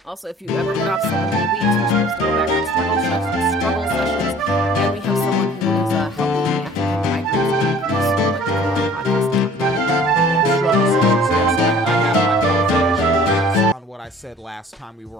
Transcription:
0.46 C3 E3 A3 E4 A4
0.62 A3 E4 A4 D5
0.74 C3 E3 A3 E4 A4
0.80 E5
1.02 G2 C3 E3 A3 E4 A4
1.08 G5
1.32 C3 E3 A3 E4 A4 A5
1.60 A#2 F3 G#3 C#4 F4 A#4 G#5
1.77 C#4 F4 A#4
1.89 F3 G#3 C#4 F4 A#4 F5
2.17 D#2 D#3 A#3 C#4 G4 A#4 D#5
2.47 D#3 A#3 C#4 G4 A#4 A#5
2.66 A5
2.76 F2 F3 C4 E4 A4
2.92 C4 E4 A4 G5
3.03 G2 F3 C4 E4 A4
3.25 F5
3.32 F2 F3 C4 E4 A4
3.37 A5
3.51 G5
3.60 E2 F3 C4 E4 A4
3.82 F5
3.89 D2 D3 F3 C4 D4 A4
4.05 C4 D4 A4
4.19 D3 F3 C4 D4 A4 E5
4.39 D5
4.46 G2 D3 F3 B3 D4 G4
4.75 D3 F3 B3 D4 G4
5.03 C3 G3 B3 E4 G4
5.20 B3 E4 G4
5.32 C3 G3 B3 E4 G4
5.61 A2 E3 G3 C#4 E4 A4
5.89 E3 G3 C#4 E4 A4
6.18 D3 F3 C4 D4 A4
6.34 C4 D4 A4
6.45 D3 F3 C4 D4 A4
6.75 G2 D3 F3 B3 D4 G4
7.03 D3 F3 B3 D4 G4
7.25 A5
7.32 C3 E3 A3 E4 A4 G5
7.48 A3 E4 A4 G5
7.60 C3 E3 A3 E4 A4
7.82 E5
7.88 G2 C3 E3 A3 E4 A4
7.94 D5
8.17 C3 E3 A3 E4 A4
8.40 A#4
8.45 G2 D3 F3 A#3 D4 G4
8.63 A#3 D4 G4
8.75 D3 F3 A#3 D4 G4
9.02 C3 G3 A#3
9.06 E4 G4
9.32 C3 G3 A#3 E4 G4
9.58 C3 F3 C4 E4 A4 G5
9.76 C4 E4 A4 F5
9.87 D3 F3 C4 E4 A4
10.06 A5
10.15 E3 F3 C4 E4 A4
10.42 C#3 F3 C4 E4 A4
10.48 F5
10.62 E5
10.72 C3 G3 A#3 D#4 G4 D5
10.88 A#3 D#4 G4 C5
11.00 A#2 C3 G3 A#3 D#4 G4
11.28 F2 F3 C4 D#4 A4
11.47 G5
11.57 A2 F3 C4 D#4 A4
11.85 A#2 D3 F3 A#3 D4 A4 F5
12.01 A#3 D4 A4
12.13 G#2 D3 F3 A#3 D4 A4 E5
12.41 G2 D3 F3 A#3 D4 A4 D5
12.68 F2 D3 F3 A#3 D4 A4
12.73 D5
12.97 E2 E3 A#3 D4 G4 E5
13.13 A#3 D4 G4
13.26 G2 E3 A#3 D4 G4 G5
13.54 A2 E3 G3 C#4 E4 A4 A5

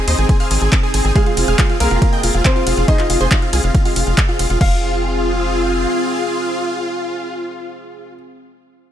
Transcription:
Already playing: C4 D#4 G#4 C5
0.08 D#2 C5 D#5 D#6, open hi-hat, ride
0.18 G#1 G#4 G#5, closed hi-hat
0.29 G#4 G#5, kick, closed hi-hat, ride
0.40 G#4 F5 F6, open hi-hat
0.51 G#1 G#4 G#5, open hi-hat, ride
0.62 G#1 G#4 G#5, closed hi-hat
0.72 kick, clap, closed hi-hat, ride
0.83 G#4 G#5
0.94 G#1 G#4 G#5, open hi-hat, ride
1.05 G#1 G#4 G#5
1.16 G#3 F4 G#4 F5 F6, kick, closed hi-hat, ride
1.26 F4 F5, closed hi-hat
1.37 F1 F4 F5, open hi-hat, ride
1.48 F1 G#4 F5 F6, closed hi-hat
1.59 F4 F5, kick, clap, closed hi-hat, ride
1.70 F4 F5, closed hi-hat
1.80 C2 A#3 G#4 A#4 F5 F6, open hi-hat, ride
1.91 F1 F4 F5, closed hi-hat
2.02 F4 F5, kick, closed hi-hat, ride
2.13 D#5 G5 G6, closed hi-hat
2.23 F1 F4 F5, open hi-hat, ride
2.34 F1 F4 F5, closed hi-hat
2.45 C4 C5, kick, clap, closed hi-hat, ride
2.56 F4 F5
2.67 F1 F4 F5, open hi-hat, ride
2.77 F1 F4 F5, closed hi-hat
2.88 D#4 G#4 C5 D#5 C6, kick, closed hi-hat, ride
2.99 F4 F5, clap, closed hi-hat
3.10 F1 F4 F5, open hi-hat, ride
3.21 F1 G#4 C5 C6
3.31 F4 F5, kick, clap, closed hi-hat, ride
3.42 F4 F5, closed hi-hat
3.53 C2 F4 G#4 G#5, open hi-hat, ride
3.64 F1 F4 F5, closed hi-hat
3.75 F4 F5, kick, closed hi-hat, ride
3.85 G#3 F4 F5, open hi-hat
3.96 F1 F4 F5, open hi-hat, ride
4.07 F1 F4 F5, closed hi-hat
4.18 kick, clap, closed hi-hat, ride
4.29 F4 F5
4.39 F1 F4 F5, open hi-hat, ride
4.50 F1 F4 F5, closed hi-hat
4.61 F1 C4 F4 G#4 F5, kick, crash

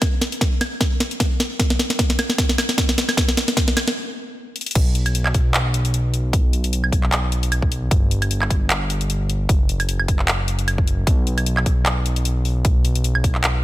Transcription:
0.02 kick, snare, closed hi-hat
0.21 snare, closed hi-hat
0.32 closed hi-hat
0.41 kick, snare, closed hi-hat
0.61 snare, closed hi-hat, high woodblock
0.81 kick, snare, closed hi-hat
1.00 snare, closed hi-hat
1.11 closed hi-hat
1.20 kick, snare, closed hi-hat
1.40 snare, closed hi-hat
1.60 kick, snare, closed hi-hat
1.70 snare
1.79 snare, closed hi-hat
1.90 snare, closed hi-hat
1.99 kick, snare, closed hi-hat
2.10 snare
2.19 snare, closed hi-hat, high woodblock
2.30 snare
2.38 kick, snare, closed hi-hat
2.49 snare
2.58 snare, closed hi-hat, high woodblock
2.69 snare, closed hi-hat
2.78 kick, snare, closed hi-hat
2.89 snare
2.98 snare, closed hi-hat
3.09 snare, high woodblock
3.17 kick, snare, closed hi-hat
3.28 snare
3.37 snare, closed hi-hat
3.48 snare, closed hi-hat
3.57 kick, snare, closed hi-hat
3.68 snare
3.77 snare, closed hi-hat, high woodblock
3.88 snare
4.56 closed hi-hat
4.61 closed hi-hat
4.66 closed hi-hat
4.71 closed hi-hat
4.75 B1, kick, closed hi-hat, crash
4.95 closed hi-hat
5.06 closed hi-hat, high woodblock
5.15 closed hi-hat
5.26 clap, high woodblock
5.34 kick, closed hi-hat
5.54 clap, closed hi-hat
5.74 closed hi-hat
5.85 closed hi-hat
5.94 closed hi-hat
6.14 closed hi-hat
6.33 kick, closed hi-hat
6.53 closed hi-hat
6.64 closed hi-hat
6.73 closed hi-hat
6.84 high woodblock
6.92 kick, closed hi-hat
7.04 clap
7.12 clap, closed hi-hat
7.32 closed hi-hat
7.43 closed hi-hat
7.52 closed hi-hat, high woodblock
7.62 kick
7.72 closed hi-hat
7.91 G1, kick, closed hi-hat
8.11 closed hi-hat
8.22 closed hi-hat, high woodblock
8.31 closed hi-hat
8.42 clap, high woodblock
8.50 kick, closed hi-hat
8.70 clap, closed hi-hat
8.90 closed hi-hat
9.01 closed hi-hat
9.10 closed hi-hat
9.30 closed hi-hat
9.49 F#1, kick, closed hi-hat
9.69 closed hi-hat
9.80 closed hi-hat, high woodblock
9.89 closed hi-hat
10.00 high woodblock
10.08 kick, closed hi-hat
10.19 clap
10.28 clap, closed hi-hat
10.48 closed hi-hat
10.59 closed hi-hat
10.68 closed hi-hat, high woodblock
10.78 kick
10.88 closed hi-hat
11.07 B1, kick, closed hi-hat
11.27 closed hi-hat
11.38 closed hi-hat, high woodblock
11.46 closed hi-hat
11.57 clap, high woodblock
11.66 kick, closed hi-hat
11.86 clap, closed hi-hat
12.06 closed hi-hat
12.16 closed hi-hat
12.25 closed hi-hat
12.45 open hi-hat
12.65 kick, closed hi-hat
12.85 closed hi-hat
12.95 closed hi-hat
13.04 closed hi-hat
13.15 high woodblock
13.24 kick, closed hi-hat
13.35 clap
13.44 clap, closed hi-hat

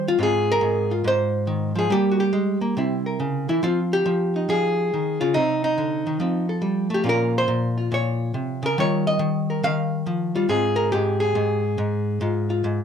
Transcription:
Already playing: D#3 G3
0.08 F4
0.19 G#2 C4 F4
0.23 G#4
0.52 A#4
0.61 G#2
0.91 F4
1.04 G#2 C5
1.47 D#3
1.75 F3 G#4
1.90 G3 A#3 G4
2.11 F#4
2.20 G4
2.33 G#3
2.61 A#3
2.77 C3 C4 E4
3.06 A#4
3.20 C#3
3.49 E3 E4
3.63 F3 C4 F4
3.93 G4
4.06 F3
4.36 D#4
4.49 F3 G#4
4.94 D#3
5.21 C#3 F4
5.34 C3 C4 D#4
5.64 D#4
5.78 D3
6.07 D#3
6.20 F3 C4
6.49 A4
6.62 G3
6.90 A3
6.94 G4
7.04 A#2 A#3 C#4 F4
7.09 A#4
7.38 C5
7.48 A#2
7.78 F4
7.92 A#2 C#5
8.34 C3
8.63 C#3 A#4
8.78 D#3 G3 F4 A#4 C#5
9.07 D#5
9.19 D#3
9.50 A#4
9.63 D#3 F5
10.06 F3
10.35 G3 F4
10.49 G#2 C4 F4 G#4
10.76 A#4
10.92 G#2 G4
11.20 G#4
11.35 G#2
11.78 G#2
12.21 G#2 F4
12.50 F4
12.64 G#2

